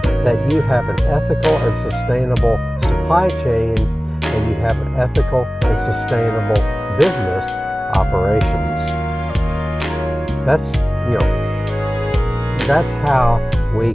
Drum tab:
HH |xxxxxx|xxxxxx|xxxxxx|xxxxxx|
CP |---x--|---x--|---x--|---x--|
BD |o-o--o|o-o--o|o-o--o|o-o--o|

HH |xxxxxx|
CP |---x--|
BD |o-o--o|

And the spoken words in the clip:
that you have an ethical and sustainable supply chain and you have ethical and sustainable business operations. That's, you know, that's how we